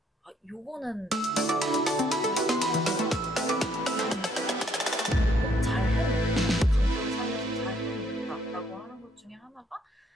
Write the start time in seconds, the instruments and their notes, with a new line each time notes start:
1.11 supersaw synth D3 D4 E4 F#4 A4, synth arpeggio sound A3, synth bell E6, snare, closed hi-hat, ride, riser
1.24 closed hi-hat
1.36 analog synth bass D2, synth arpeggio sound A3, synth pluck E4 F#4 A4 D5, open hi-hat, ride
1.49 analog synth bass D2, synth pluck E4 F#4 A4 D5, synth bell D6, closed hi-hat, ride
1.61 synth arpeggio sound E4, synth bell B5, snare, closed hi-hat, ride
1.74 analog synth bass D2, snare, closed hi-hat
1.86 synth pluck E4 F#4 A4 D5, synth bell A5, snare, open hi-hat, ride
1.99 analog synth bass D1, synth arpeggio sound C4, closed hi-hat
2.11 supersaw synth E3 G4 B4, synth arpeggio sound E4, synth bell B5, snare, closed hi-hat, ride
2.24 synth arpeggio sound A4, closed hi-hat
2.36 analog synth bass E2, synth pluck E4 F#4 G4 B4, open hi-hat, ride
2.49 analog synth bass E2, synth arpeggio sound B3, synth bell C6, snare, closed hi-hat
2.62 synth bell B5, snare, closed hi-hat, ride
2.74 analog synth bass E2, synth arpeggio sound E3, closed hi-hat
2.86 synth arpeggio sound G3, synth pluck E4 F#4 G4 B4, snare, open hi-hat, ride
2.99 analog synth bass E2, synth arpeggio sound A3, closed hi-hat
3.11 supersaw synth C3 A3 B3, synth arpeggio sound A3, synth bell E6, kick, snare, closed hi-hat, ride
3.24 closed hi-hat
3.36 analog synth bass A1, synth arpeggio sound A3, synth pluck C4 E4 A4 B4, snare, open hi-hat, ride
3.49 analog synth bass A1, synth pluck C4 E4 A4 B4, synth bell D6, closed hi-hat, ride
3.61 synth arpeggio sound E4, synth bell B5, kick, snare, closed hi-hat, ride
3.74 analog synth bass A1, closed hi-hat
3.86 synth pluck C4 E4 A4 B4, synth bell E6, snare, open hi-hat, ride
3.99 analog synth bass A2, synth arpeggio sound C4, snare, closed hi-hat
4.11 supersaw synth G3 D4 E4, synth arpeggio sound E4, kick, snare, closed hi-hat, ride
4.24 synth arpeggio sound A4, snare, open hi-hat
4.36 analog synth bass C2, synth pluck C4 E4 G4 B4, snare, open hi-hat, ride
4.49 analog synth bass C2, synth arpeggio sound B3, snare, closed hi-hat
4.61 kick, snare, closed hi-hat, ride
4.68 snare
4.74 analog synth bass C2, synth arpeggio sound E3, snare, closed hi-hat
4.80 snare
4.86 synth arpeggio sound G3, synth pluck C4 E4 G4 B4, snare, open hi-hat, ride
4.93 snare
4.99 analog synth bass C2, synth arpeggio sound A3, snare, closed hi-hat
5.05 snare
5.11 analog synth bass A1, supersaw synth A2 A3 C4 E4 B4, synth arpeggio sound A3, synth pluck C4 E4 A4 B4, synth bell A6, kick, impact
6.36 snare
6.49 snare
6.61 kick